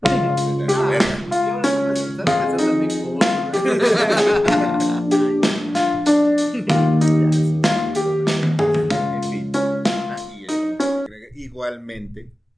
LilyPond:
<<
  \new Staff \with { instrumentName = "Grand piano" } { \time 7/8 \key des \lydian \tempo 4 = 95 f'4 g'4 f'8 des'4 | f'8 ees'4 f'8 g'4 aes'8 | f'4 g'4 f'8 d'4 | f'8 ees'4 f'8 g'4 aes'8 |
f'4 des'8 f'4 ees'8 des'8 | }
  \new Staff \with { instrumentName = "Tine electric piano" } { \time 7/8 \key des \lydian <des aes f'>2.~ <des aes f'>8 | <f c' aes'>2.~ <f c' aes'>8 | <bes, f d'>2.~ <bes, f d'>8 | <ees bes g'>2.~ <ees bes g'>8 |
r2. r8 | }
  \new Staff \with { instrumentName = "Fretless electric bass" } { \clef bass \time 7/8 \key des \lydian des,2 r4. | f,2 r4. | bes,,2 r4. | ees,2 r4. |
des,2 r4. | }
  \new DrumStaff \with { instrumentName = "Drums" } \drummode { \time 7/8 <hh bd>8 hh8 hh8 <hh sn>8 hh8 hh8 hh8 | <hh bd>8 hh8 hh8 <hh sn>8 hh8 hh8 <hh sn>8 | <hh bd>8 hh8 hh8 <hh sn>8 <hh sn>8 hh8 hh8 | <hh bd>8 hh8 hh8 <hh sn>8 hh8 sn16 tommh16 toml16 tomfh16 |
<hh bd>8 hh8 hh8 <hh sn>8 hh8 hh8 hh8 | }
>>